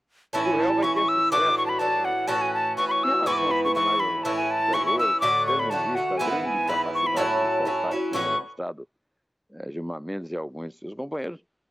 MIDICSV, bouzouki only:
0, 0, Header, 1, 2, 480
1, 0, Start_track
1, 0, Key_signature, 3, "major"
1, 0, Tempo, 487013
1, 332, Time_signature, 2, 2, 24, 8
1, 10384, End_track
2, 0, Start_track
2, 0, Title_t, "Bouzouki"
2, 0, Program_c, 0, 25
2, 326, Note_on_c, 0, 45, 73
2, 336, Note_on_c, 0, 52, 75
2, 340, Note_on_c, 0, 61, 74
2, 343, Note_on_c, 0, 64, 72
2, 802, Note_off_c, 0, 45, 0
2, 814, Note_on_c, 0, 45, 46
2, 815, Note_off_c, 0, 52, 0
2, 816, Note_off_c, 0, 61, 0
2, 819, Note_on_c, 0, 52, 42
2, 827, Note_off_c, 0, 64, 0
2, 827, Note_on_c, 0, 61, 56
2, 831, Note_on_c, 0, 64, 52
2, 1288, Note_off_c, 0, 45, 0
2, 1296, Note_off_c, 0, 52, 0
2, 1300, Note_off_c, 0, 61, 0
2, 1300, Note_on_c, 0, 45, 77
2, 1300, Note_on_c, 0, 52, 79
2, 1305, Note_off_c, 0, 64, 0
2, 1306, Note_on_c, 0, 62, 81
2, 1309, Note_on_c, 0, 66, 76
2, 1757, Note_off_c, 0, 45, 0
2, 1768, Note_on_c, 0, 45, 50
2, 1772, Note_off_c, 0, 62, 0
2, 1774, Note_off_c, 0, 52, 0
2, 1777, Note_off_c, 0, 66, 0
2, 1778, Note_on_c, 0, 52, 51
2, 1784, Note_on_c, 0, 62, 56
2, 1789, Note_on_c, 0, 66, 50
2, 2231, Note_off_c, 0, 45, 0
2, 2243, Note_on_c, 0, 45, 77
2, 2244, Note_off_c, 0, 52, 0
2, 2244, Note_off_c, 0, 66, 0
2, 2248, Note_off_c, 0, 62, 0
2, 2248, Note_on_c, 0, 52, 70
2, 2252, Note_on_c, 0, 61, 82
2, 2256, Note_on_c, 0, 66, 84
2, 2719, Note_off_c, 0, 45, 0
2, 2731, Note_on_c, 0, 45, 48
2, 2734, Note_off_c, 0, 61, 0
2, 2736, Note_off_c, 0, 52, 0
2, 2736, Note_off_c, 0, 66, 0
2, 2740, Note_on_c, 0, 52, 55
2, 2745, Note_on_c, 0, 61, 52
2, 2753, Note_on_c, 0, 66, 48
2, 3208, Note_off_c, 0, 52, 0
2, 3211, Note_off_c, 0, 45, 0
2, 3215, Note_on_c, 0, 44, 70
2, 3220, Note_on_c, 0, 52, 71
2, 3221, Note_off_c, 0, 61, 0
2, 3221, Note_off_c, 0, 66, 0
2, 3224, Note_on_c, 0, 59, 81
2, 3225, Note_on_c, 0, 64, 72
2, 3683, Note_off_c, 0, 44, 0
2, 3692, Note_off_c, 0, 52, 0
2, 3695, Note_on_c, 0, 44, 45
2, 3702, Note_off_c, 0, 59, 0
2, 3702, Note_off_c, 0, 64, 0
2, 3703, Note_on_c, 0, 52, 51
2, 3712, Note_on_c, 0, 59, 51
2, 3718, Note_on_c, 0, 64, 48
2, 4178, Note_off_c, 0, 44, 0
2, 4179, Note_off_c, 0, 52, 0
2, 4185, Note_off_c, 0, 64, 0
2, 4187, Note_off_c, 0, 59, 0
2, 4188, Note_on_c, 0, 45, 65
2, 4191, Note_on_c, 0, 52, 70
2, 4193, Note_on_c, 0, 61, 67
2, 4197, Note_on_c, 0, 64, 78
2, 4648, Note_off_c, 0, 45, 0
2, 4659, Note_off_c, 0, 52, 0
2, 4660, Note_on_c, 0, 45, 51
2, 4664, Note_off_c, 0, 61, 0
2, 4670, Note_off_c, 0, 64, 0
2, 4671, Note_on_c, 0, 52, 44
2, 4675, Note_on_c, 0, 61, 47
2, 4680, Note_on_c, 0, 64, 57
2, 4909, Note_off_c, 0, 64, 0
2, 4916, Note_off_c, 0, 45, 0
2, 4921, Note_off_c, 0, 61, 0
2, 4921, Note_on_c, 0, 64, 41
2, 4922, Note_off_c, 0, 52, 0
2, 4933, Note_on_c, 0, 61, 38
2, 4942, Note_on_c, 0, 52, 35
2, 5144, Note_off_c, 0, 64, 0
2, 5146, Note_on_c, 0, 45, 80
2, 5147, Note_off_c, 0, 52, 0
2, 5150, Note_off_c, 0, 61, 0
2, 5151, Note_on_c, 0, 50, 76
2, 5154, Note_on_c, 0, 57, 73
2, 5157, Note_on_c, 0, 66, 77
2, 5616, Note_off_c, 0, 45, 0
2, 5627, Note_off_c, 0, 50, 0
2, 5627, Note_on_c, 0, 45, 55
2, 5629, Note_off_c, 0, 57, 0
2, 5630, Note_off_c, 0, 66, 0
2, 5639, Note_on_c, 0, 50, 51
2, 5641, Note_on_c, 0, 57, 49
2, 5651, Note_on_c, 0, 66, 51
2, 5868, Note_off_c, 0, 66, 0
2, 5878, Note_off_c, 0, 57, 0
2, 5880, Note_on_c, 0, 66, 36
2, 5881, Note_off_c, 0, 45, 0
2, 5886, Note_off_c, 0, 50, 0
2, 5889, Note_on_c, 0, 57, 44
2, 5900, Note_on_c, 0, 50, 35
2, 6104, Note_off_c, 0, 66, 0
2, 6105, Note_off_c, 0, 50, 0
2, 6105, Note_on_c, 0, 44, 66
2, 6109, Note_off_c, 0, 57, 0
2, 6109, Note_on_c, 0, 52, 70
2, 6117, Note_on_c, 0, 59, 79
2, 6120, Note_on_c, 0, 64, 81
2, 6567, Note_off_c, 0, 44, 0
2, 6579, Note_on_c, 0, 44, 47
2, 6583, Note_off_c, 0, 59, 0
2, 6584, Note_off_c, 0, 52, 0
2, 6588, Note_on_c, 0, 52, 47
2, 6595, Note_on_c, 0, 59, 47
2, 6596, Note_off_c, 0, 64, 0
2, 6600, Note_on_c, 0, 64, 57
2, 7058, Note_off_c, 0, 44, 0
2, 7062, Note_on_c, 0, 45, 77
2, 7063, Note_off_c, 0, 52, 0
2, 7067, Note_on_c, 0, 54, 82
2, 7068, Note_off_c, 0, 59, 0
2, 7072, Note_on_c, 0, 61, 68
2, 7074, Note_off_c, 0, 64, 0
2, 7078, Note_on_c, 0, 64, 89
2, 7532, Note_off_c, 0, 45, 0
2, 7543, Note_on_c, 0, 45, 43
2, 7549, Note_off_c, 0, 54, 0
2, 7553, Note_on_c, 0, 54, 46
2, 7554, Note_off_c, 0, 61, 0
2, 7558, Note_on_c, 0, 61, 50
2, 7561, Note_off_c, 0, 64, 0
2, 7565, Note_on_c, 0, 64, 48
2, 7788, Note_off_c, 0, 64, 0
2, 7797, Note_off_c, 0, 61, 0
2, 7798, Note_off_c, 0, 45, 0
2, 7800, Note_on_c, 0, 64, 50
2, 7803, Note_off_c, 0, 54, 0
2, 7809, Note_on_c, 0, 61, 38
2, 7818, Note_on_c, 0, 54, 40
2, 8015, Note_on_c, 0, 45, 81
2, 8020, Note_off_c, 0, 61, 0
2, 8023, Note_off_c, 0, 54, 0
2, 8023, Note_off_c, 0, 64, 0
2, 8027, Note_on_c, 0, 52, 71
2, 8032, Note_on_c, 0, 61, 74
2, 8040, Note_on_c, 0, 66, 74
2, 8222, Note_off_c, 0, 45, 0
2, 8228, Note_off_c, 0, 52, 0
2, 8231, Note_off_c, 0, 61, 0
2, 8235, Note_off_c, 0, 66, 0
2, 10384, End_track
0, 0, End_of_file